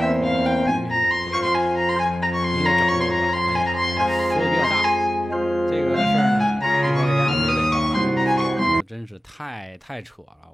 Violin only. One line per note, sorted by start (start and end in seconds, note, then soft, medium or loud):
0.01 0.09 E5 medium
0.23 0.47 F5 medium
0.46 0.66 G5 medium
0.67 0.75 G#5 medium
0.91 1.13 A#5 medium
1.11 1.33 C6 medium
1.33 1.38 C#6 loud
1.44 1.56 C6 medium
1.55 1.77 G#5 medium
1.77 1.91 A#5 medium
1.89 1.99 C6 medium
2.00 2.08 G#5 medium
2.22 2.27 A#5 medium
2.34 2.45 C#6 medium
2.44 2.67 C6 medium
2.66 2.90 A#5 loud
2.88 2.99 C#6 medium
3.01 3.05 C6 loud
3.11 3.34 A#5 medium
3.33 3.56 C6 medium
3.55 3.66 G#5 medium
3.67 3.71 A#5 medium
3.75 3.98 C6 loud
3.99 4.09 G#5 medium
4.10 4.21 A#5 medium
4.19 4.31 C6 medium
4.31 4.36 G#5 medium
4.40 4.65 A#5 medium
4.64 4.86 C6 loud
4.84 5.08 G#5 loud
5.97 6.20 F5 medium
6.18 6.40 F#5 loud
6.40 6.48 G#5 medium
6.61 6.83 A#5 loud
6.84 6.88 C6 medium
6.96 7.05 C#6 medium
7.05 7.30 D#6 medium
7.28 7.50 F6 loud
7.49 7.73 D#6 loud
7.72 7.93 C#6 medium
7.94 8.02 C6 loud
8.17 8.27 A#5 medium
8.28 8.37 G#5 loud
8.38 8.46 C#6 medium
8.59 8.80 C6 medium